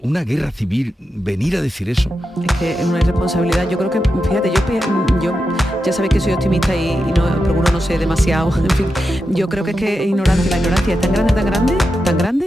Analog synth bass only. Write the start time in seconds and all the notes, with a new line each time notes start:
6.11 C2
6.37 C2
6.63 C2
6.89 C2
7.16 C2
7.41 C2
7.67 G1
7.92 G1
8.18 C2
8.44 C2
8.71 C2
8.96 C2
10.25 F1
10.51 F1
10.77 F1
11.03 F1
11.29 F1
11.55 F1
11.80 F2
12.06 F2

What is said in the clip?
una guerra civil, venir a decir eso. Es que es una irresponsabilidad. Yo creo que, fíjate, yo, mm, yo ya sabéis que soy optimista y, y no procuro no ser demasiado. En fin, yo creo que es que es ignorancia. y La ignorancia es tan grande, tan grande, tan grande